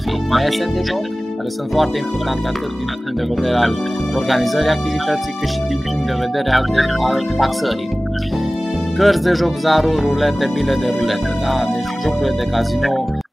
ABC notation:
X:1
M:4/4
L:1/16
Q:1/4=73
K:Edor
V:1 name="Vibraphone"
z16 | z4 e2 f2 g2 e2 f4 | e12 z4 | z4 d2 e2 f2 d4 g2 |]
V:2 name="String section"
[Aa]6 z2 [Bb]6 z2 | [dd']12- [dd']2 z2 | [=c=c']6 z2 [Aa]4 z/2 [B,B]/2 [=Cc]/2 [Dd]/2 [Ee]/2 [Ff]/2 [Gg]/2 [Aa]/2 | [Bb]12- [Bb]2 z2 |]
V:3 name="Tine electric piano"
[A,CEA]2 [^G,A,CEA]6 [A,C^DF]6 z2 | [G,B,DF]2 [G,B,DF]6 z8 | [G,A,=CE]2 [G,A,CE]6 [F,A,CE]6 z2 | [F,A,B,D]2 [F,A,B,D]6 z8 |]
V:4 name="Fingered electric bass" clef=bass
F,,,2 z E,,, z4 B,,, z A,,,2 B,,,2 z ^D,, | E,,2 z D,, z2 D,,2 z2 C,,2 D,,2 z ^G,,, | A,,,2 z G,,, z2 G,,,2 D,, z E,,2 D,,2 z F,,, | G,,,2 z F,,, z2 F,,,2 z2 E,,,2 F,,,2 z D,, |]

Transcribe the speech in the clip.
fi mese de joc, care sunt foarte importante atât din punct de vedere al organizării activității, cât și din punct de vedere al, al taxării. Cărți de joc, zaruri, rulete, bile de ruletă, da? deci jocurile de casino